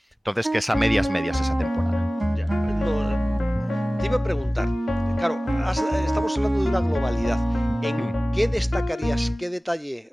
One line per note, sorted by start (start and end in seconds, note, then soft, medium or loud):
0.45 0.59 D#4 medium
0.73 1.01 A#1 medium
0.73 1.33 C#4 medium
0.73 0.98 C#4 medium
1.04 1.28 C#4 medium
1.32 1.60 C#2 medium
1.32 1.63 C4 medium
1.32 1.58 C4 medium
1.61 2.20 A#3 medium
1.61 1.87 C#4 medium
1.77 2.05 F2 medium
1.92 2.40 C#4 medium
2.20 2.63 D#2 medium
2.20 2.34 G#3 medium
2.49 3.35 G#3 medium
2.49 2.75 F4 medium
2.67 3.11 G#1 medium
2.81 3.05 C#4 medium
3.11 3.57 A#1 medium
3.11 3.35 C#4 medium
3.39 3.70 F3 medium
3.39 3.64 C4 medium
3.55 3.95 A#2 medium
3.69 4.28 G#3 medium
3.69 3.94 C#4 medium
3.99 4.40 A#1 medium
3.99 4.47 C#4 medium
4.44 4.71 A#1 medium
4.58 5.44 A#3 medium
4.58 4.82 F4 medium
4.88 5.15 F#1 medium
4.88 5.12 C#4 medium
5.17 5.41 C#4 medium
5.47 5.74 A#1 medium
5.47 5.71 C4 medium
5.47 5.62 C#4 medium
5.77 6.01 C#4 medium
5.77 6.04 D#4 medium
5.91 6.18 C#2 medium
6.06 6.54 C#4 medium
6.06 6.38 D#4 medium
6.36 6.76 C2 medium
6.36 6.67 C#4 medium
6.65 6.94 A#3 medium
6.65 6.90 F4 medium
6.80 6.94 F2 medium
6.94 7.22 A#1 medium
6.94 8.68 A#3 medium
6.94 7.19 C#4 medium
7.24 7.70 A#1 medium
7.24 7.48 C#4 medium
7.55 7.78 C4 medium
7.69 8.09 A#2 medium
7.84 8.08 C#4 medium
8.13 8.54 A#1 medium
8.13 8.62 C#4 medium
8.57 8.84 A#1 medium
8.72 8.96 F4 medium
9.02 9.29 A#1 medium
9.02 9.29 A#3 medium